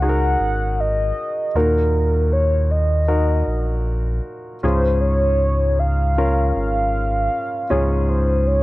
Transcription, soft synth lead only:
0.03 0.82 F#5 loud
0.80 1.58 D#5 medium
1.57 2.34 A#4 medium
2.33 2.73 C#5 medium
2.71 4.25 D#5 medium
4.64 5.00 C5 medium
5.01 5.81 C#5 medium
5.79 6.55 F5 loud
6.56 7.72 F5 loud
7.70 8.10 C#5 medium
8.09 8.49 C5 medium
8.47 8.63 C#5 medium

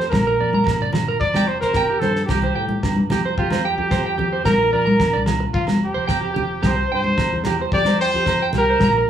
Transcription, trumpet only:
0.09 0.88 A#4 medium
1.20 1.49 D5 loud
1.48 1.60 C5 medium
1.61 2.01 A#4 medium
1.99 2.25 A4 medium
2.25 3.04 G4 medium
3.38 3.63 F4 medium
3.64 4.42 G4 medium
4.45 4.71 A#4 loud
4.73 5.23 A#4 medium
5.53 5.66 F4 medium
5.84 6.68 G4 medium
6.66 6.92 C5 medium
6.95 7.43 C5 medium
7.73 7.98 D5 loud
8.01 8.50 C5 loud
8.57 9.10 A#4 medium

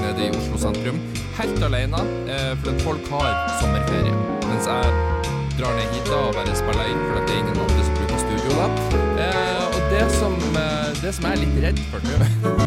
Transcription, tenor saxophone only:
0.00 0.58 D#3 medium
3.20 3.58 C#4 medium
3.61 4.02 A#3 medium
4.02 4.44 A#3 medium
4.43 5.51 F3 medium
5.66 6.03 A#3 medium
6.05 6.30 G#3 medium
6.33 6.48 F#3 medium
6.46 6.74 F3 medium
6.73 7.54 F#3 medium
7.55 7.69 G3 medium
7.68 8.07 F#3 medium
8.08 8.51 F#3 medium
8.50 8.90 D3 medium
8.91 9.28 E3 medium
9.33 9.60 F#3 medium
9.58 10.40 A3 medium
12.43 12.56 A3 medium
12.57 12.65 C#4 medium

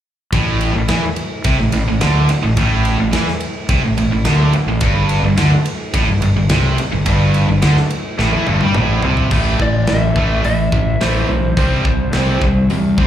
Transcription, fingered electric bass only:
0.32 0.72 A1 loud
0.75 0.88 A1 medium
0.90 1.03 E2 medium
1.45 1.58 C2 medium
1.60 1.72 A1 medium
1.73 1.86 A1 medium
1.87 2.00 A1 medium
2.01 2.27 D2 medium
2.30 muted fingered electric bass stroke soft
2.44 2.56 A1 medium
2.57 2.96 A1 loud
2.99 3.12 A1 medium
3.13 3.26 E2 medium
3.69 3.82 C2 medium
3.83 3.96 A1 medium
3.97 4.10 A1 medium
4.10 4.24 A1 medium
4.25 4.52 D2 medium
4.52 muted fingered electric bass stroke soft
4.67 4.80 A1 medium
4.81 5.21 G1 medium
5.23 5.36 G1 medium
5.37 5.50 D2 loud
5.94 6.06 A1 medium
6.07 6.20 G1 medium
6.20 6.34 G1 medium
6.36 6.49 G1 medium
6.50 6.76 C2 medium
6.79 muted fingered electric bass stroke soft
6.93 7.06 G1 medium
7.06 7.45 G1 medium
7.49 7.62 G1 medium
7.64 7.76 D2 medium
8.19 8.32 A1 loud
8.33 8.46 E2 medium
8.47 8.60 G1 medium
8.61 8.74 G2 medium
8.75 9.01 A1 medium
9.02 9.29 C2 medium
9.31 9.57 A1 medium
9.59 9.85 A1 medium
9.89 10.14 A1 medium
10.16 10.41 A1 medium
10.45 10.70 A1 medium
10.72 10.98 A1 medium
11.00 11.26 A1 medium
11.28 11.54 B1 medium
11.57 11.83 C2 medium
11.84 12.10 C2 medium
12.14 12.39 C2 medium
12.41 12.67 C2 medium
12.70 12.96 E2 medium
12.97 13.06 C2 medium

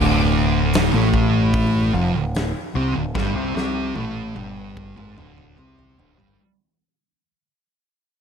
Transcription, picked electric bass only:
0.00 0.89 D1 loud
0.93 1.90 A1 medium
1.94 2.12 F1 loud
2.14 2.52 D1 medium
2.75 2.94 C2 loud
2.96 3.14 D1 medium
3.15 3.34 G1 loud
3.35 3.54 C2 loud
3.54 3.92 C2 medium
3.95 4.33 A1 medium
4.36 4.93 G1 medium
4.97 5.16 G#1 loud
5.18 5.55 D1 loud
5.58 5.96 C2 medium
5.99 6.17 D1 medium
6.19 6.37 G1 loud

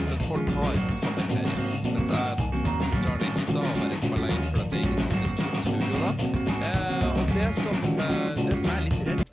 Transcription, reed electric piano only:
0.34 0.75 G#3 medium
0.34 0.75 C#4 medium
0.34 0.75 F4 medium
0.34 0.75 G#4 medium
1.30 1.46 A#3 medium
1.30 1.46 C4 medium
1.30 1.46 F#4 loud
1.56 1.72 A#3 medium
1.56 1.72 C4 medium
1.56 1.72 F#4 medium
1.84 2.22 A#3 medium
1.84 2.22 C4 medium
1.84 2.22 F#4 medium
2.12 2.21 D#5 medium
2.21 2.38 F#5 medium
2.40 2.65 G#5 medium
2.52 2.93 A#3 medium
2.52 2.93 C4 medium
2.52 2.93 F#4 medium
2.66 2.92 A#5 medium
3.48 3.63 G#3 medium
3.48 3.63 C#4 medium
3.48 3.64 F4 medium
3.48 3.64 F#4 medium
3.75 3.91 G#3 medium
3.75 3.91 C#4 medium
3.75 3.91 F4 medium
3.75 3.91 F#4 loud
4.03 4.40 G#3 medium
4.03 4.40 C#4 medium
4.03 4.40 F4 medium
4.03 4.40 F#4 medium
4.71 5.11 G#3 medium
4.71 5.12 C#4 medium
4.71 5.12 F4 medium
4.71 5.12 F#4 medium
5.66 5.82 A#3 medium
5.66 5.81 C4 medium
5.66 5.81 F#4 loud
5.93 6.08 A#3 medium
5.93 6.08 C4 medium
5.93 6.08 F#4 loud
6.21 6.58 A#3 medium
6.21 6.58 C4 medium
6.21 6.58 F#4 medium
6.49 6.73 G#5 medium
6.76 7.00 F#5 medium
6.89 7.29 A#3 medium
6.89 7.29 C4 medium
6.89 7.29 F#4 medium
7.02 7.27 D#5 medium
7.82 7.98 G#3 medium
7.82 7.98 C#4 medium
7.82 7.98 F4 medium
7.82 7.98 F#4 loud
8.08 8.25 G#3 medium
8.08 8.25 C#4 medium
8.08 8.25 F4 medium
8.08 8.25 F#4 loud
8.37 8.74 G#3 medium
8.37 8.74 C#4 medium
8.37 8.74 F4 medium
8.37 8.75 F#4 loud
9.06 9.23 G#3 medium
9.06 9.23 C#4 medium
9.06 9.23 F4 medium
9.06 9.23 F#4 medium

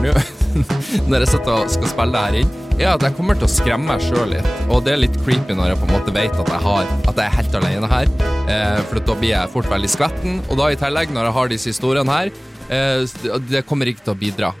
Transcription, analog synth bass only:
0.41 0.62 C#2 loud
0.70 0.81 C#3 loud
0.98 1.10 C#2 loud
1.14 1.24 C2 medium
1.28 1.39 C#2 loud
1.72 1.82 E2 medium
2.00 2.10 E2 loud
2.29 2.39 C#2 medium
2.71 2.93 C#2 loud
3.01 3.12 C#3 loud
3.29 3.41 C#2 loud
3.44 3.55 C2 loud
3.58 3.69 C#2 loud
4.02 4.12 E2 medium
4.31 4.41 E2 medium
4.60 4.70 C#2 medium
5.02 5.24 C#2 loud
5.31 5.42 C#3 loud
5.59 5.71 C#2 loud
5.75 5.85 C2 medium
5.89 6.00 C#2 loud
6.32 6.43 E2 loud
6.61 6.71 E2 loud
6.90 7.00 C#2 medium
7.33 7.55 C#2 medium
7.62 7.73 C#3 loud
7.91 8.02 C#2 loud
8.06 8.16 C2 loud
8.20 8.53 C#2 loud
8.64 8.74 E2 loud
8.93 9.03 C#2 medium
9.21 9.31 E2 medium
9.64 9.85 C#2 medium
10.08 10.18 B1 medium
10.22 10.33 B1 loud
10.38 10.47 C2 loud
10.51 10.83 C#2 loud
10.95 11.05 E2 medium
11.24 11.34 C#2 medium
11.53 11.63 E2 medium
11.95 12.16 C#2 medium
12.39 12.49 B1 loud
12.53 12.64 B1 loud
12.68 12.78 C2 medium

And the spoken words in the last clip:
nå, når jeg sitter og skal spille det her inn, er at jeg kommer til å skremme meg sjøl litt. Og det er litt creepy når jeg på en måte vet at jeg, har, at jeg er helt alene her. Eh, for da blir jeg fort veldig skvetten. Og da i tillegg, når jeg har disse historiene her, eh, det kommer ikke til å bidra,